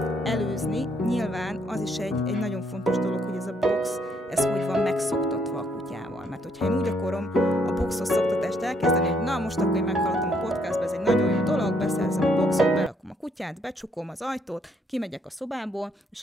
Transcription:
Already playing: D#2 D#3 F#3 A4 B4 C#5 D#5 E5 F#5
0.25 B2
0.62 D#3
0.99 F#3
1.74 D#3
2.11 B2
2.86 F#3 B3 D#4 F#4 B4
3.63 F#4 B4 D#5
4.38 C#3 G#4 E5
4.75 G#4 E5
5.12 C#4 E4
6.61 F#2
7.34 F#3 A3 C#4 F#4 B4
8.10 F#4 A4 C#5
8.83 E2 B4 F#5
9.57 F#3 G#3 E4
9.95 G#5
10.14 F#5
10.32 E5
10.51 D#5
10.70 C#5
11.07 G#2 B3 D#4 F#4 B4
11.26 F#3
11.45 D#3
11.63 F#3
11.82 D#3
12.00 F#3
12.19 D#3 C#4 C#5
12.38 F#3
12.56 D#3 D#4 B4 D#5
12.75 F#3

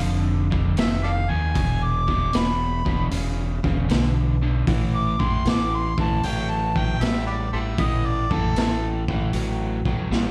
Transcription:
Already playing: F5
0.00 F1 F2 D3, open hi-hat
0.50 F2 D3, kick
0.77 F1 F2 D#3 E5, snare, open hi-hat
1.04 A4 D5 F5
1.29 D#2 F2 D#3 G#5
1.54 E1 E2 B2, kick, open hi-hat
1.84 D6
2.07 E2 B2, kick
2.33 E1 E2 B2 B5, snare, open hi-hat
2.85 E1 E2 B2, kick
3.11 E1 E2 C#3, open hi-hat
3.64 E1 E2 C#3, kick
3.89 B1 E2 D3, snare, open hi-hat
4.42 E2 D3
4.67 A1 A2 E3, kick, open hi-hat
4.95 D6
5.19 A1 A2 E3 C6, kick
5.45 A1 A2 E3, snare, open hi-hat
5.50 D6
5.76 C6
5.98 A1 A2 E3 A5, kick
6.23 A1 A2 F#3 G5, open hi-hat
6.50 A5
6.76 A2 F#3 G5, kick
7.01 A1 A2 G3 E5, snare, open hi-hat
7.27 G4 B4 D5
7.53 A1 A2 G3 A4 C5 E5
7.78 A1 A2 E3 D#5, kick, open hi-hat
8.06 D5
8.31 A2 E3 A4, kick
8.56 A1 A2 E3, snare, open hi-hat
9.08 A1 A2 E3, kick
9.33 A1 A2 F#3, open hi-hat
9.85 A1 A2 F#3, kick
10.10 A1 A2 G3, snare

